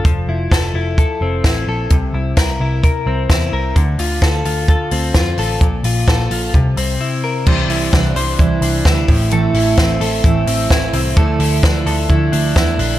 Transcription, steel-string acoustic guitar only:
X:1
M:4/4
L:1/8
Q:1/4=130
K:Cmix
V:1 name="Steel-string acoustic guitar"
z8 | z8 | z8 | z8 |
[C,E,G,DE]2 [E,G,DE] [G,DE] [C,E,G,DE]2 [E,G,DE] [A,CE] | [A,,E,A,CE]2 [E,A,E] [A,CE] [A,,E,A,CE]2 [E,A,CE] [A,CE] | [D,F,A,E]2 [D,F,A,E] [F,A,E] [D,F,A,E]2 [D,F,A,E]2 |]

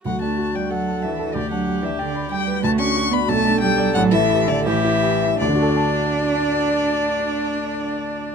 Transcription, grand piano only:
X:1
M:2/4
L:1/16
Q:1/4=88
K:D
V:1 name="Grand piano"
D,, D F d f a f A | D,, D G d g b g B | D,, D F d B,,, D G d | A,,, E G e A,,, E G e |
[D,,D,FAda]8- | [D,,D,FAda]8 |]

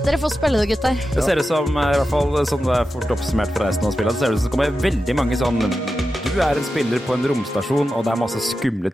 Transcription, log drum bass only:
X:1
M:4/4
L:1/16
Q:"Swing 16ths" 1/4=111
K:Bbm
V:1 name="Log drum bass" clef=bass
D,,3 D,,3 C,,4 z2 C,,2 D,, C,, | E,,3 E,,3 D,,2 E,,3 E,, z4 | =B,,,3 B,,,3 ^A,,,4 z2 A,,, z B,,, A,,, | z16 |]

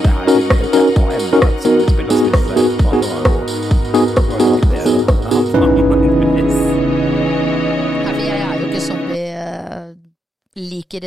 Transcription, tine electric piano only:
X:1
M:4/4
L:1/16
Q:"Swing 16ths" 1/4=131
K:C#dor
V:1 name="Tine electric piano"
z2 [CDFA] z3 [CDFA] z4 [CDFA] z2 [B,DFA] z | z2 [B,DFG] z3 [B,DFG] z2 [B,DFG] z6 | z2 [B,DFG] z3 [B,DFG] z3 [B,DFG] z3 [B,DFG] z | [CDEB]16- |
[CDEB]16 |]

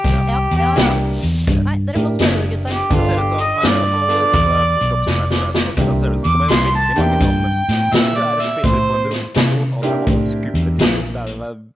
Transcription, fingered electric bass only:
X:1
M:4/4
L:1/8
Q:"Swing" 1/4=84
K:Cmix
V:1 name="Fingered electric bass" clef=bass
C,, E,, C,, E,, G,, A,, ^F,,,2 | G,,,2 G,,2 E,, =B,,, F,,,2 | C,, E,, C,, E,, G,, A,, B,,2 | A,,2 C,2 A,, E,, B,,,2 |]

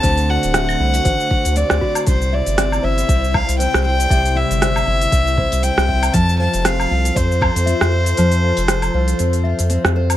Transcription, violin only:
X:1
M:4/4
L:1/8
Q:"Swing 16ths" 1/4=118
K:C
V:1 name="Violin"
a ^f4- f d2 | c d2 e2 f g g- | g e4- e g2 | a a f2 c4- |
c6 z2 |]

